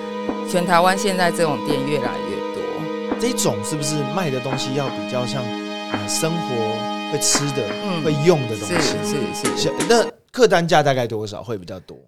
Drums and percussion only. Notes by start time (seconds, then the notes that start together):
0.27 clap
1.69 clap
2.04 clap
3.10 clap
4.51 clap
4.86 clap
5.92 clap
7.33 clap
7.69 clap
8.74 clap
8.78 clap
8.80 clap
8.84 clap
8.86 clap
8.89 clap
9.45 snare, closed hi-hat
9.80 snare, closed hi-hat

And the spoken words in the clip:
全台湾现在这种店越来越多。这种是不是卖的东西要比较像呃生活会吃的、嗯会用的东西？是是是。那客单价大概多少会比较多？